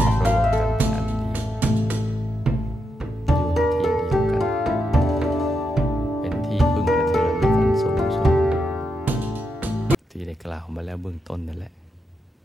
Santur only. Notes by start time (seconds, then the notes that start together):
Already playing: A5 C6 D6
0.06 G5
0.25 F5
0.44 E5
0.53 A4
3.28 D4
3.56 A#4
3.84 A4
4.12 G4
4.40 F4
4.66 E4
4.93 D4
5.02 D4
5.09 D4
5.17 D4
5.24 D4
5.32 D4
5.39 D4
6.60 D4
6.87 A#4
7.14 A4
7.42 G4
7.99 F4
8.25 G4
9.91 F4